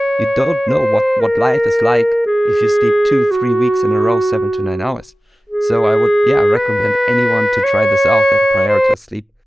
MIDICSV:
0, 0, Header, 1, 2, 480
1, 0, Start_track
1, 0, Tempo, 500000
1, 8581, End_track
2, 0, Start_track
2, 0, Title_t, "Clarinet"
2, 0, Program_c, 0, 71
2, 0, Note_on_c, 0, 73, 53
2, 662, Note_on_c, 0, 72, 45
2, 676, Note_off_c, 0, 73, 0
2, 1158, Note_on_c, 0, 70, 46
2, 1172, Note_off_c, 0, 72, 0
2, 2162, Note_off_c, 0, 70, 0
2, 2172, Note_on_c, 0, 68, 52
2, 3179, Note_on_c, 0, 66, 47
2, 3193, Note_off_c, 0, 68, 0
2, 4757, Note_off_c, 0, 66, 0
2, 5278, Note_on_c, 0, 68, 59
2, 6302, Note_on_c, 0, 71, 62
2, 6316, Note_off_c, 0, 68, 0
2, 7334, Note_on_c, 0, 73, 73
2, 7349, Note_off_c, 0, 71, 0
2, 8334, Note_off_c, 0, 73, 0
2, 8338, Note_on_c, 0, 72, 74
2, 8581, Note_off_c, 0, 72, 0
2, 8581, End_track
0, 0, End_of_file